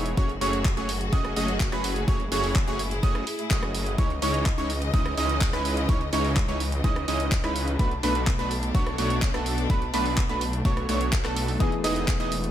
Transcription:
Already playing: E1 G#3 B3 D#4 E4 G#4 C#5 C#6
0.06 closed hi-hat
0.17 F#1 A2 A3 C#4 F#4 G#4 C#5 C#6, kick, closed hi-hat
0.29 closed hi-hat
0.41 F#1 A3 C#4 F#4 G#4 C#5 C#6, open hi-hat
0.53 closed hi-hat
0.65 kick, clap, closed hi-hat
0.77 F#1 A3 C#4 F#4 G#4 C#5 C#6, closed hi-hat
0.89 open hi-hat
1.01 closed hi-hat
1.13 F#1 A3 C#4 F#4 G#4 D#5 D#6, kick, closed hi-hat
1.25 cross-stick, closed hi-hat
1.36 F#1 A3 C#4 F#4 G#4 D#5 D#6, open hi-hat
1.48 closed hi-hat
1.60 kick, clap, closed hi-hat
1.72 F#1 A3 C#4 F#4 G#4 B4 B5, cross-stick, closed hi-hat
1.84 open hi-hat
1.96 closed hi-hat
2.08 F#1 A3 C#4 E4 F#4 G#4 C#5 C#6, kick, closed hi-hat
2.20 closed hi-hat
2.32 F#1 A3 C#4 F#4 G#4 C#5 C#6, open hi-hat
2.44 open hi-hat
2.55 kick, clap, closed hi-hat
2.67 F#1 A3 C#4 F#4 G#4 C#5 C#6, closed hi-hat
2.79 open hi-hat
2.91 closed hi-hat
3.03 F#1 A3 C#4 F#4 G#4 D#5 D#6, kick, closed hi-hat
3.15 cross-stick, closed hi-hat
3.27 open hi-hat
3.39 closed hi-hat
3.51 F#1 A3 C#4 F#4 G#4 D#5 D#6, kick, clap, closed hi-hat
3.63 cross-stick, closed hi-hat
3.75 open hi-hat
3.86 closed hi-hat
3.98 C#2 C#3 E3 G#3 C#4 D#4 E4 C#5 D#5 C#6, kick, closed hi-hat
4.10 closed hi-hat
4.22 C#2 G#3 C#4 D#4 E4 C#5 C#6, open hi-hat
4.34 closed hi-hat
4.46 kick, clap, closed hi-hat
4.58 C#2 G#3 C#4 D#4 E4 C#5 C#6, closed hi-hat
4.70 open hi-hat
4.82 closed hi-hat
4.94 C#2 G#3 C#4 D#4 E4 D#5 D#6, kick, closed hi-hat
5.06 cross-stick, closed hi-hat
5.17 C#2 G#3 C#4 D#4 E4 D#5 D#6, open hi-hat
5.29 closed hi-hat
5.41 kick, clap, closed hi-hat
5.53 C#2 G#3 C#4 D#4 E4 B4 B5, cross-stick, closed hi-hat
5.65 open hi-hat
5.77 closed hi-hat
5.89 C#2 G#3 C#4 D#4 E4 C#5 C#6, kick, closed hi-hat
6.01 closed hi-hat
6.13 C#2 G#3 C#4 D#4 E4 C#5 C#6, open hi-hat
6.25 open hi-hat
6.36 kick, clap, closed hi-hat
6.48 C#2 G#3 C#4 D#4 E4 C#5 C#6, closed hi-hat
6.60 open hi-hat
6.72 closed hi-hat
6.84 C#2 G#3 C#4 D#4 E4 D#5 D#6, kick, closed hi-hat
6.96 cross-stick, closed hi-hat
7.08 C#2 G#3 C#4 D#4 E4 D#5 D#6, open hi-hat
7.20 closed hi-hat
7.32 kick, clap, closed hi-hat
7.44 C#2 G#3 C#4 D#4 E4 B4 B5, cross-stick, closed hi-hat
7.56 open hi-hat
7.68 closed hi-hat
7.79 B1 B2 A3 B3 D4 F#4 B4 B5, kick, closed hi-hat
7.91 closed hi-hat
8.03 B1 A3 B3 D4 F#4 B4 B5, open hi-hat
8.15 closed hi-hat
8.27 kick, clap, closed hi-hat
8.39 B1 A3 B3 D4 F#4 B4 B5, closed hi-hat
8.51 open hi-hat
8.63 closed hi-hat
8.75 B1 A3 B3 D4 F#4 C#5 C#6, kick, closed hi-hat
8.87 cross-stick, closed hi-hat
8.98 B1 A3 B3 D4 F#4 C#5 C#6, open hi-hat
9.10 closed hi-hat
9.22 kick, clap, closed hi-hat
9.34 B1 A3 B3 D4 F#4 A4 A5, cross-stick, closed hi-hat
9.46 open hi-hat
9.58 closed hi-hat
9.70 B1 A3 B3 D4 F#4 B4 B5, kick, closed hi-hat
9.82 closed hi-hat
9.94 B1 A3 B3 D4 F#4 B4 B5, open hi-hat
10.06 open hi-hat
10.17 kick, clap, closed hi-hat
10.29 B1 A3 B3 D4 F#4 B4 B5, closed hi-hat
10.41 open hi-hat
10.53 closed hi-hat
10.65 B1 A3 B3 D4 F#4 C#5 C#6, kick, closed hi-hat
10.77 cross-stick, closed hi-hat
10.89 B1 A3 B3 D4 F#4 C#5 C#6, open hi-hat
11.01 closed hi-hat
11.13 kick, clap, closed hi-hat
11.25 B1 A3 B3 D4 F#4 A4 A5, cross-stick, clap, closed hi-hat
11.36 open hi-hat
11.48 open hi-hat
11.59 E1 E3 B3 D#4 E4 G#4 D#5 D#6, kick, closed hi-hat
11.72 closed hi-hat
11.84 E1 B3 D#4 E4 G#4 D#5 D#6, open hi-hat, ride
11.96 closed hi-hat
12.08 kick, clap, closed hi-hat
12.20 E1 B3 D#4 E4 G#4 D#5 D#6, closed hi-hat
12.32 open hi-hat, ride
12.44 closed hi-hat

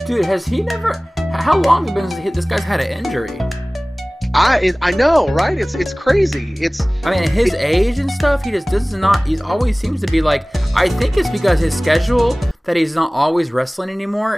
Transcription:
Already playing: E2 B3 D4 E4 G4
0.00 D5, closed hi-hat
0.23 G5, closed hi-hat
0.47 E2, closed hi-hat
0.70 E5, finger snap, closed hi-hat
0.94 closed hi-hat
1.17 E2 B3 D4 E4 G4 E5, closed hi-hat
1.41 closed hi-hat
1.45 A5
1.52 E2 B3 D4 E4 G4 G5
1.64 finger snap, closed hi-hat
1.88 F#5, closed hi-hat
1.99 B3 D4 E4 G4
2.11 G5, closed hi-hat
2.34 E2, closed hi-hat
2.58 G5, finger snap, closed hi-hat
2.81 closed hi-hat
3.04 B1 B3 D4 F#4 A4 F#5, closed hi-hat
3.28 B3 D4 F#4 A4, closed hi-hat
3.39 B1 B3 D4 F#4 B4 E5
3.51 finger snap, closed hi-hat
3.75 D5, closed hi-hat
3.98 F#5, closed hi-hat
4.22 B1, closed hi-hat
4.45 D5, finger snap, closed hi-hat
4.69 closed hi-hat
4.92 D2 C#4 D4 F#4 A4 D5, closed hi-hat
5.16 closed hi-hat
5.27 D2 C#4 D4 F#4 A4 C#5
5.39 finger snap, closed hi-hat
5.63 B4, closed hi-hat
5.74 C#4 D4 F#4 A4
5.86 C#5, closed hi-hat
6.09 D2, closed hi-hat
6.33 finger snap, closed hi-hat
6.56 closed hi-hat
6.79 F#2 A#3 C#4 F#4 A#4, kick, closed hi-hat
7.03 A#3 C#4 F#4 C#5, closed hi-hat
7.15 F#2 A#3 C#4 F#4 A#4
7.26 C#5, finger snap, kick, closed hi-hat
7.50 E5, closed hi-hat
7.73 F#5, kick, closed hi-hat
7.97 F#2, closed hi-hat
8.08 F#5
8.20 finger snap, kick, closed hi-hat
8.44 G5, closed hi-hat
8.67 F#2 A#3 C#4 F#4 A#4 F#5, kick, closed hi-hat
8.91 closed hi-hat
9.02 F#2 A#3 C#4 F#4 A#4 D5
9.14 C#5, finger snap, kick, closed hi-hat
9.38 closed hi-hat
9.49 A#3 C#4 F#4 A#4
9.61 kick, closed hi-hat
9.84 F#2, closed hi-hat
10.08 finger snap, kick, closed hi-hat
10.31 E5, closed hi-hat
10.54 B1 D3 F#3 A3 B3 D4 F#4 A4 D5, kick, closed hi-hat, crash, shaker
10.66 muted clean electric guitar stroke, shaker
10.78 F#5, muted clean electric guitar stroke, closed hi-hat, shaker
10.89 B1 F#3 A3 B3 D4 F#4 A4, shaker
11.01 finger snap, kick, closed hi-hat, shaker
11.13 F#3 A3 D4 F#4, shaker
11.25 B2 F#3 A3 D4 F#4 F#5, closed hi-hat, shaker
11.36 muted clean electric guitar stroke, shaker
11.48 F#3 A3 D4 F#4, kick, closed hi-hat, shaker
11.60 F#2, muted clean electric guitar stroke, shaker
11.72 B3 D4 F#4 B4, muted clean electric guitar stroke, closed hi-hat, shaker
11.83 F#3 A3 D4 F#4, shaker
11.95 E5, finger snap, muted clean electric guitar stroke, kick, closed hi-hat, shaker
12.07 B1, muted clean electric guitar stroke, shaker
12.18 F#3 A3 D4 F#4, closed hi-hat, shaker
12.30 F#3 A3 D4 F#4, shaker
12.42 D2 F#3 A3 C#4 D4 F#4 A4 D5, kick, closed hi-hat, shaker

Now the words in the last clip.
Dude, has he never? How long has it been since he- this guy's had an injury? I I know, right? It's it's crazy. It's I mean, his age and stuff, he just does not. He always seems to be like. I think it's because his schedule that he's not always wrestling anymore.